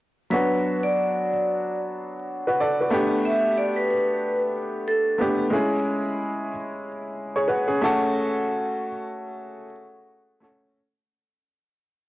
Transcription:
0.30 F#3 B3 D4 F#4 B4
0.83 D5
2.47 F#4 B4
2.60 A4 D5
2.80 F#4 B4
2.90 A3 B3 D4 G4
3.25 E5
3.58 D5
3.76 B4
3.90 B4
4.88 A4
5.18 A3 B3 D4 G4
5.50 G#3 C#4 E4 G#4
7.36 G#4 C#5
7.48 F#4 B4
7.68 C#4 G#4
7.81 A3 C#4 F#4 A4
10.40 A3 C#4 F#4 A4

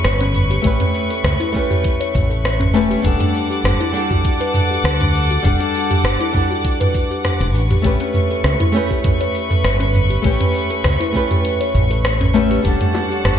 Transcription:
Already playing: A3 C#4 G4 B4 C#6
0.05 G1, cross-stick, closed hi-hat, shaker
0.21 C#4, closed hi-hat
0.34 mid tom, shaker
0.51 G4, closed hi-hat, shaker
0.62 A1 A3 C#4 G4, kick, closed hi-hat, shaker
0.67 B4
0.80 C#4, closed hi-hat, mid tom
0.94 shaker
1.10 A4, closed hi-hat, shaker
1.24 C#2, cross-stick, closed hi-hat, mid tom, shaker
1.40 E4, closed hi-hat
1.52 A3 C#4 G4, kick, shaker
1.57 B4
1.70 G4, mid tom, shaker
1.84 kick, closed hi-hat, shaker
2.00 C#5, closed hi-hat
2.15 A1, kick, mid tom, shaker
2.30 A4, shaker
2.45 cross-stick, closed hi-hat, shaker
2.60 C#4, closed hi-hat, mid tom
2.74 E1 A3 C#4 G4 B4, shaker
2.90 G4, closed hi-hat, shaker
3.02 E1 G3 D4 A4 F#5 D6, kick, closed hi-hat, shaker
3.06 A4
3.20 D4, closed hi-hat, mid tom
3.35 shaker
3.50 G4, shaker
3.64 G1, cross-stick, closed hi-hat, mid tom, shaker
3.80 E4, closed hi-hat
3.92 G3 D4 F#5, shaker
3.97 A4
4.10 F#4, kick, mid tom, shaker
4.25 kick, closed hi-hat, shaker
4.41 B4, closed hi-hat
4.54 mid tom, shaker
4.71 G4, shaker
4.84 D2, cross-stick, closed hi-hat, shaker
5.01 D4, closed hi-hat, mid tom
5.15 shaker
5.31 F#4, closed hi-hat, shaker
5.43 E1 G3 D4 F#5, kick, closed hi-hat, mid tom, shaker
5.47 A4
5.60 D4, closed hi-hat
5.75 shaker
5.90 G4, closed hi-hat, mid tom, shaker
6.04 G1, cross-stick, closed hi-hat, shaker
6.20 E4, closed hi-hat
6.33 G3 D4 F#5, kick, mid tom, shaker
6.37 A4
6.51 F#4, shaker
6.65 kick, closed hi-hat, shaker
6.80 B4, closed hi-hat, mid tom
6.95 kick, shaker
7.11 G4, shaker
7.25 cross-stick, closed hi-hat, mid tom, shaker
7.40 E1 D4, closed hi-hat
7.54 A1 B4 C#6, shaker
7.71 G4, closed hi-hat, mid tom, shaker
7.82 A1 A3 C#4 G4, kick, closed hi-hat, shaker
7.86 B4
8.00 C#4, closed hi-hat
8.14 mid tom, shaker
8.31 A4, shaker
8.44 C#2, cross-stick, closed hi-hat, shaker
8.60 E4, closed hi-hat, mid tom
8.72 A3 C#4 G4, shaker
8.77 B4
8.90 G4, kick, shaker
9.04 kick, closed hi-hat, mid tom, shaker
9.21 C#5, closed hi-hat
9.35 shaker
9.50 A4, mid tom, shaker
9.64 G1, cross-stick, closed hi-hat, shaker
9.80 C#4, closed hi-hat
9.94 mid tom, shaker
10.10 G4, closed hi-hat, shaker
10.22 A1 A3 C#4 G4, kick, closed hi-hat, shaker
10.27 B4
10.40 C#4, closed hi-hat, mid tom
10.55 shaker
10.70 A4, closed hi-hat, shaker
10.84 C#2, cross-stick, closed hi-hat, mid tom, shaker
11.00 E4, closed hi-hat
11.12 A3 C#4 G4, kick, shaker
11.17 B4
11.31 G4, closed hi-hat, mid tom, shaker
11.45 closed hi-hat, shaker
11.61 C#5, closed hi-hat
11.74 A1, mid tom, shaker
11.91 A4, closed hi-hat, shaker
12.05 cross-stick, closed hi-hat, shaker
12.21 C#4, closed hi-hat, mid tom
12.34 A3 C#4 G4 B4, shaker
12.51 G4, closed hi-hat, shaker
12.62 E1 G3 D4 A4 C#5 F#5 A5 C#6, kick, closed hi-hat, shaker
12.67 A4
12.81 D4, closed hi-hat, mid tom
12.95 high bongo, shaker
13.10 G4, shaker
13.25 G1, cross-stick, closed hi-hat, mid tom, shaker

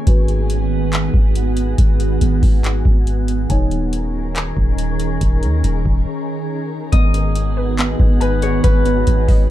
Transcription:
Already playing: D#3 G#4 G#5
0.07 G#1 B3 F#4 B4, kick, closed hi-hat
0.28 closed hi-hat
0.50 closed hi-hat
0.93 clap, closed hi-hat
1.14 G#1, kick
1.36 closed hi-hat
1.57 closed hi-hat
1.78 G#1, kick, closed hi-hat
2.00 closed hi-hat
2.21 G#1, closed hi-hat
2.43 G#1, kick, open hi-hat
2.64 clap, closed hi-hat
2.85 G#1, kick
3.07 closed hi-hat
3.28 closed hi-hat
3.50 D#1 D#3 C#4 D#4 G#4 A#4 C#5 G#5, kick, closed hi-hat
3.71 closed hi-hat
3.93 closed hi-hat
4.36 clap, closed hi-hat
4.57 D#1, kick
4.78 closed hi-hat
5.00 closed hi-hat
5.21 D#1, kick, closed hi-hat
5.43 D#2, closed hi-hat
5.64 D#1, closed hi-hat
5.85 D#1, kick
6.92 G#1 D#3 B3 F#4 G#4 D#5, kick, closed hi-hat
7.14 B3, closed hi-hat
7.36 closed hi-hat
7.57 B4
7.78 B3, clap, closed hi-hat
7.99 G#1 B3, kick
8.21 B4 G#5, closed hi-hat
8.42 G#4 C#5, closed hi-hat
8.64 G#1 B3 B4, kick, closed hi-hat
8.85 B3, closed hi-hat
9.07 G#1, closed hi-hat
9.28 G#1 D#5, kick, open hi-hat

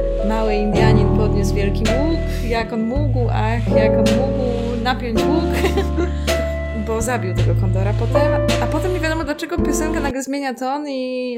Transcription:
Already playing: E1 C#3 F#3 A3 B3 E4 F#4 G#4 A4 B4 C#5 D5
0.19 E5
0.47 F#5
0.73 E1 E3 G3 D4, brush sweep, snare
0.77 F#4
1.85 E5, brush sweep, snare, hi-hat pedal
2.60 muted upright bass stroke
2.96 A1, brush sweep
3.67 G3 A#3 C#4
3.72 A4 C#5
4.06 brush sweep, snare, hi-hat pedal
5.15 D2 F3 C4 D4 F4, brush sweep, snare
6.27 E5, brush sweep, snare, hi-hat pedal
7.00 A2
7.37 A1, brush sweep, snare
8.10 C4 E4
8.15 D5
8.48 brush sweep, snare, hi-hat pedal
9.22 muted upright bass stroke
9.56 G1 A3 B3 E4, brush sweep
9.61 F4

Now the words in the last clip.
mały Indianin podniósł wielki łuk, jak on mógł, ach, jak on mógł napiąć łuk. Bo zabił tego kondora potem, a potem nie wiadomo dlaczego piosenka nagle zmienia ton i